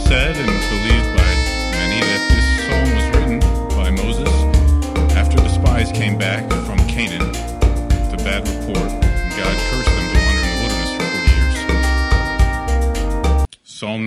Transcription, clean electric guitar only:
\new Staff \with { instrumentName = "Clean electric guitar" } { \time 4/4 \key f \mixolydian \tempo 4 = 107 f8 ees'8 a'8 ees'8 a'8 c'8 ees'4 | c8 bes8 ees'8 bes8 ees'8 g8 bes8 ees'8 | d8 c'8 f'8 c'8 f'8 a8 c'8 bes,8 | bes,8 d'8 f'8 d'8 f'8 a8 d'8 f'8 |
f8 ees'8 a'8 ees'8 a'8 c'8 ees'8 a'8 | c8 ees'8 g'8 ees'8 g'8 bes8 ees'8 g'8 | }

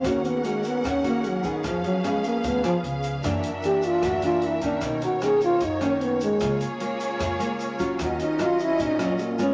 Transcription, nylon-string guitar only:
\new Staff \with { instrumentName = "Nylon-string guitar" } { \time 4/4 \key ees \minor \tempo 4 = 151 << { <bes des' ges'>4 <bes des' ges'>4 r8 <bes des' ges'>4 <ces' des' aes'>8~ | <ces' des' aes'>4 <ces' des' aes'>4 r8 <ces' f' aes'>4. | <fes bes d'>8 r8 <fes bes d'>4. <fes bes d'>4 <ees bes des'>8~ | <ees bes des'>4 <dis ais cis'>4 r8 <dis ais cis'>4. |
<aes bes f'>8 r8 <aes bes f'>4. <aes bes f'>4 <ges des' f'>8~ | <ges des' f'>4 <ges des' f'>4. <ges des' f'>4 <aes ces' f'>8 | } \\ { ees2 ees2 | f2 f4 r4 | ges,2 ges,2 | b,2 fis,2 |
des2 des2 | ees2 bes,2 | } >> }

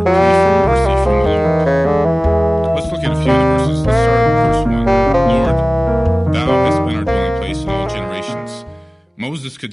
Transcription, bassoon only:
\new Staff \with { instrumentName = "Bassoon" } { \clef bass \time 4/4 \key f \dorian \tempo 4 = 150 g4. bes8 g8 f8 ees4 | des8 d8 e2 r4 | g4 r8 bes2 r8 | \tuplet 3/2 { g4 f8~ } f8 fes2 r8 |
g4 r8 bes4 r8 g8 aes8~ | aes2. r4 | }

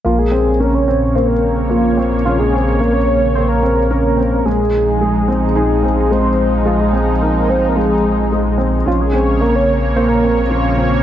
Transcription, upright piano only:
\new Staff \with { instrumentName = "Upright piano" } { \time 4/4 \key bes \minor \tempo 4 = 109 bes8 c'8 des'8 c'8 bes8 r8 bes8 c'8 | des'8 c'8 bes8 r8 bes8 c'8 des'8 c'8 | aes8 r8 aes8 c'8 ees'8 c'8 aes8 r8 | aes8 c'8 ees'8 c'8 aes8 r8 aes8 c'8 |
des'8 c'8 bes8 r8 bes8 c'8 des'8 c'8 | }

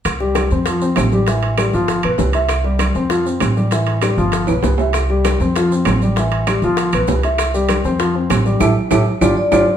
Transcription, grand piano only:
\new Staff \with { instrumentName = "Grand piano" } { \time 4/4 \key c \major \tempo 4 = 196 r8 <g g'>4 <c' c''>8 <f f'>8 <c' c''>4 <g g'>8 | <e e'>4 <g g'>8 <f f'>4 <b b'>4 <e' e''>8~ | <e' e''>8 <g g'>4 <c' c''>8 <f f'>8 <c' c''>4 <g g'>8 | <e e'>4 <g g'>8 <f f'>4 <b b'>4 <e' e''>8~ |
<e' e''>8 <g g'>4 <c' c''>8 <f f'>8 <c' c''>4 <g g'>8 | <e e'>4 <g g'>8 <f f'>4 <b b'>4 <e' e''>8~ | <e' e''>8 <g g'>4 <c' c''>8 <f f'>8 <c' c''>4 <g g'>8 | <e' g' a'>8 r8 <e' g' a'>8 r8 <d' f' g'>8 r8 <d' f' g'>8 r8 | }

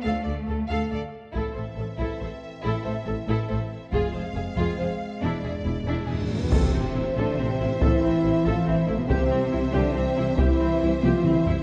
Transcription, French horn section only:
\new Staff \with { instrumentName = "French horn section" } { \time 3/4 \key a \minor \tempo 4 = 139 << { d'8 r2 r8 | c'2.~ | c'2. | c'2. |
d'2~ \tuplet 3/2 { d'8. a16 b8 } | c'4. d'8 c'4 | e'4. f'8 \tuplet 3/2 { e'8. a16 b8 } | c'4. d'8 c'4 |
e'4. f'8 e'8 r8 | } \\ { f8 r2 r8 | e2.~ | e2. | aes2.~ |
aes2~ aes8 r8 | r2. | r2. | r2. |
r2. | } >> }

